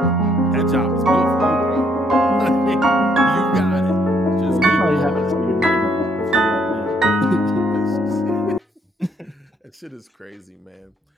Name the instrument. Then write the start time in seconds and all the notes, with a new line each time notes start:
grand piano
Already playing: F5 A#5 C#6 F6
0.02 F2
0.19 G#3
0.38 C4
0.56 G#4
0.73 C4
0.91 A#3
1.06 C4 C#5 F#5 A#5 C#6
1.25 G#4
1.40 A#4 D#5 G#5 C6 D#6
1.60 G#4
1.76 C4
1.95 C#4
2.10 C4 C5 F5 G#5 C6
2.30 G#3
2.48 C4
2.66 G#4
2.82 C4 F5 A#5 C#6 F6
3.01 G#3
3.16 C4 G#5 C#6 E6 G#6
3.35 G#4
3.53 F#2
3.71 C#4
3.89 E4
4.06 A4
4.26 E4
4.46 D#4
4.62 E4 C#6 F#6 A6 C#7
4.81 A4
4.98 B4
5.15 A4
5.31 E4
5.47 F#4
5.62 E4 B5 E6 G#6 B6
5.83 C#4
6.00 E4
6.19 A4
6.33 E4 A5 D#6 F#6 A6
6.52 C#4
6.70 E4
6.86 A4
7.02 G#2 A#5 D#6 F#6 A#6
7.21 C4
7.37 D#4
7.56 F4
7.72 D#4
7.92 C#4
8.10 D#4
8.28 F4
8.46 F#4